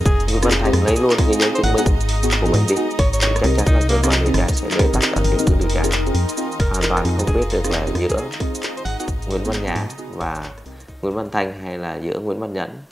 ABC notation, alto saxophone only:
X:1
M:4/4
L:1/16
Q:"Swing 16ths" 1/4=133
K:Fm
V:1 name="Alto saxophone"
A2 z4 z A A z4 c _g g | z8 z2 d d d2 z2 | E2 B, B, z12 | z8 z2 B B B2 z2 |
A2 z4 z A A z4 c _g g | z8 z2 d d d2 z2 | E2 B, B, z12 |]